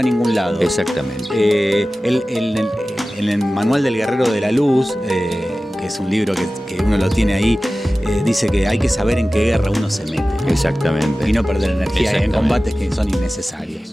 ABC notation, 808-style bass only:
X:1
M:4/4
L:1/16
Q:1/4=142
K:G#m
V:1 name="808-style bass" clef=bass
z16 | z16 | z16 | z16 |
G,,,2 G,, G,,,2 G,, G,,, z3 G,,,3 D, z2 | G,,,2 G,, G,,, G,,,2 D,,4 G,,4 z2 | C,,2 C, C,4 z3 C,,6 | C,,2 C, E,, C,,2 C,,4 C,,2 z4 |]